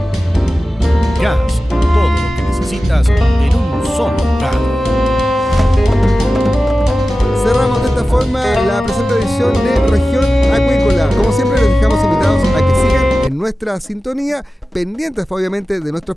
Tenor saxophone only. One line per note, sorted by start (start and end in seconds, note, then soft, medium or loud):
0.00 0.11 D4 medium
0.84 1.14 A#3 medium
1.18 1.48 C4 medium
1.72 2.68 F4 medium
3.08 3.18 G#3 medium
3.21 3.46 A#3 medium
3.47 3.55 B3 medium
3.54 3.89 C4 medium
3.88 4.24 D4 medium
4.22 4.44 A#3 medium
4.43 5.75 C4 loud
5.76 5.90 G#3 medium
5.89 6.24 A#3 medium
6.23 6.56 C4 medium
6.54 6.89 D4 loud
6.88 7.11 C4 medium
7.09 8.14 B3 loud
8.44 8.55 G#3 medium
8.56 8.86 A#3 medium
8.89 9.24 C4 medium
9.23 9.58 C#4 loud
9.56 9.76 A#3 medium
9.77 11.07 C#4 loud
11.05 11.11 G#3 medium
11.05 11.24 A#3 medium
11.23 11.56 B3 medium
11.57 11.91 C#4 loud
11.90 12.25 D#4 loud
12.23 12.45 C#4 medium
12.44 13.28 C4 loud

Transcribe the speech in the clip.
CAS, todo lo que necesitas en un solo lugar. Cerramos de esta forma la presente edición de Región Acuícola. Como siempre les dejamos invitados a que sigan en nuestra sintonía, pendientes obviamente de nuestros